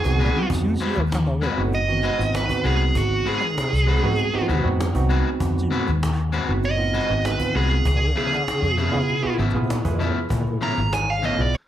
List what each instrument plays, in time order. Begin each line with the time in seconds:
Already playing: lead electric guitar G#4
0.04 fingered electric bass C2, tine electric piano B3 C4 D#4 F#4, cajon bass
0.19 clean electric guitar G#3 C4 F#4 B4, cajon slap
0.50 fingered electric bass F2, cajon bass
0.66 cajon slap
0.80 clean electric guitar G#3 C4 F#4 B4, cajon slap
0.96 fingered electric bass D#2, cajon slap
1.12 cajon slap
1.42 clean electric guitar G#3 C4 F#4 B4, cajon slap
1.57 fingered electric bass F#1, tine electric piano B3 C4 D#4 F#4
1.72 lead electric guitar D#5, cajon slap
1.88 tine electric piano B3 C4 D#4 F#4
2.03 clean electric guitar G#3 C4 F#4 B4, cajon slap
2.18 fingered electric bass G#1, tine electric piano B3 C4 D#4 F4
2.35 lead electric guitar B4, cajon slap
2.49 tine electric piano B3 C4 D#4 F#4, cajon bass
2.64 fingered electric bass C2, clean electric guitar G#3 C4 F#4 B4, lead electric guitar G#4, cajon slap
2.95 fingered electric bass G#1, lead electric guitar F#4, cajon bass
3.25 clean electric guitar G#3 C4 F#4 B4, lead electric guitar G#4, cajon slap
3.58 cajon slap
3.73 fingered electric bass C2, cajon slap
3.87 clean electric guitar G#3 C4 F#4 B4, cajon slap
4.03 fingered electric bass G#2, tine electric piano B3 C4 D#4 F#4
4.18 cajon slap
4.33 tine electric piano B3 C4 D#4 F#4, muted fingered electric bass stroke
4.48 fingered electric bass D#2, clean electric guitar G#3 C4 F#4 B4, cajon slap
4.63 fingered electric bass F2, tine electric piano B3 C4 D#4 F#4
4.80 cajon slap
4.94 fingered electric bass C2, tine electric piano B3 C4 D#4 F#4, cajon bass
5.09 clean electric guitar G#3 C4 F#4 B4, cajon slap
5.40 fingered electric bass F2, cajon bass
5.56 cajon slap
5.71 clean electric guitar G#3 C4 F#4 B4, cajon slap
5.87 fingered electric bass D#2, cajon slap
6.03 cajon slap
6.32 clean electric guitar G#3 C4 F#4 B4, cajon slap
6.48 fingered electric bass F#1, tine electric piano B3 C4 D#4 F#4
6.63 lead electric guitar D#5, cajon slap
6.77 tine electric piano B3 C4 D#4 F4
6.93 clean electric guitar G#3 C4 F#4 B4, cajon slap
7.09 fingered electric bass G#1, tine electric piano B3 C4 D#4 F#4
7.25 lead electric guitar B4, cajon slap
7.39 tine electric piano B3 C4 D#4 F4, cajon bass
7.55 fingered electric bass C2, clean electric guitar G#3 C4 F#4 B4, lead electric guitar G#4
7.85 fingered electric bass C#2, lead electric guitar G#4, cajon bass
8.16 clean electric guitar C#3 F3 B3 E4, lead electric guitar G#4, cajon slap
8.33 cajon slap
8.48 cajon slap
8.62 fingered electric bass F2, cajon slap
8.77 clean electric guitar C#3 F3 B3 E4, cajon slap
8.92 fingered electric bass C#3, tine electric piano B3 E4 F4 G#4
9.08 cajon slap
9.23 tine electric piano B3 E4 F4 G#4, muted fingered electric bass stroke
9.38 fingered electric bass G#1, clean electric guitar C#3 F3 B3 E4, cajon slap
9.54 fingered electric bass A#2, tine electric piano B3 E4 F4 G#4
9.70 cajon slap
9.85 fingered electric bass F2, tine electric piano E4 F4 G#4 B4, cajon bass
9.99 clean electric guitar C#3 F3 B3 E4, cajon slap
10.30 fingered electric bass A#2, cajon bass
10.46 cajon slap
10.61 clean electric guitar C#3 F3 B3 E4, lead electric guitar A#5, cajon slap
10.77 fingered electric bass G#1, cajon slap
10.93 lead electric guitar G#5, cajon slap
11.10 lead electric guitar F5
11.22 clean electric guitar C#3 F3 B3 E4, lead electric guitar D#5, cajon slap
11.38 fingered electric bass B1, tine electric piano B3 E4 F4 G#4, lead electric guitar D5
11.53 cajon slap